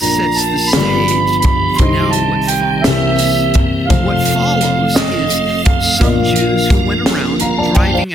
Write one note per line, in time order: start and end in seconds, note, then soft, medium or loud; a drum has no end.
0.00 0.70 A#1 medium
0.00 0.70 A#2 medium
0.00 0.73 F3 medium
0.00 0.75 A#3 soft
0.00 0.74 D4 soft
0.00 0.74 F4 soft
0.00 0.74 A#4 soft
0.00 0.75 A#4 medium
0.00 0.75 D5 medium
0.00 0.39 A#5 medium
0.00 closed hi-hat soft
0.35 0.70 A5 medium
0.35 closed hi-hat soft
0.67 1.37 B5 medium
0.73 1.76 G1 medium
0.73 1.76 G2 soft
0.73 1.80 F3 medium
0.73 0.80 A3 soft
0.73 1.80 D4 medium
0.73 1.80 F4 medium
0.73 1.80 G4 medium
0.73 1.79 G4 medium
0.73 1.81 B4 soft
0.73 1.81 D5 medium
0.73 snare medium
0.73 closed hi-hat medium
0.81 1.83 B3 medium
1.08 closed hi-hat soft
1.40 1.79 B5 medium
1.40 closed hi-hat soft
1.45 kick medium
1.75 2.85 D#3 medium
1.75 2.84 C4 soft
1.75 1.86 F#4 soft
1.75 2.10 C6 medium
1.75 kick medium
1.75 closed hi-hat medium
1.79 2.82 C2 medium
1.79 2.82 C3 medium
1.79 2.85 G3 soft
1.79 2.85 D#4 medium
1.79 2.84 G4 soft
1.79 2.85 C5 medium
1.79 2.86 D#5 medium
1.86 2.84 G4 medium
2.10 2.49 A5 medium
2.10 closed hi-hat soft
2.48 2.85 G5 medium
2.48 closed hi-hat soft
2.82 3.91 E3 medium
2.82 3.91 A#3 medium
2.82 3.89 C4 soft
2.82 3.91 G4 medium
2.82 3.58 E5 medium
2.82 snare medium
2.82 closed hi-hat medium
2.86 3.87 C2 medium
2.86 3.87 C3 medium
2.86 3.91 G4 medium
2.86 3.91 A#4 soft
2.86 3.88 C5 soft
2.86 3.91 E5 medium
3.19 closed hi-hat soft
3.54 kick medium
3.54 closed hi-hat soft
3.86 5.97 F2 medium
3.86 5.96 F4 medium
3.86 3.96 G#4 soft
3.86 4.97 F5 medium
3.90 5.97 F1 medium
3.90 5.97 F3 medium
3.90 5.97 A3 soft
3.90 5.97 C4 soft
3.90 5.97 A4 medium
3.90 5.97 C5 medium
3.90 5.97 F5 medium
3.90 kick medium
3.90 closed hi-hat medium
4.25 closed hi-hat soft
4.61 closed hi-hat soft
4.94 5.61 D#5 medium
4.94 snare medium
4.94 closed hi-hat medium
5.30 closed hi-hat soft
5.65 5.95 F5 medium
5.65 kick medium
5.65 closed hi-hat soft
5.97 8.04 F3 medium
5.97 8.04 A#3 soft
5.97 7.06 D4 soft
5.97 8.04 F4 medium
5.97 8.04 A#4 medium
5.97 7.05 A#4 medium
5.97 6.74 F5 medium
6.01 8.04 A#1 medium
6.01 8.04 A#2 medium
6.01 7.39 D5 soft
6.01 6.08 D#5 soft
6.01 kick medium
6.01 closed hi-hat medium
6.09 7.40 F5 medium
6.36 closed hi-hat soft
6.70 kick medium
6.70 closed hi-hat soft
7.06 8.04 D4 medium
7.06 7.78 F4 soft
7.06 7.78 A#4 medium
7.06 snare medium
7.06 closed hi-hat medium
7.40 7.74 F5 medium
7.40 7.58 F5 soft
7.40 7.57 A#5 medium
7.40 closed hi-hat soft
7.58 7.74 D5 soft
7.58 7.75 A5 medium
7.75 7.92 D5 medium
7.75 8.04 D5 medium
7.75 7.92 G5 medium
7.75 kick medium
7.75 closed hi-hat soft
7.79 8.04 F4 medium
7.79 8.04 C5 medium
7.94 8.04 C5 soft
7.94 8.04 F5 medium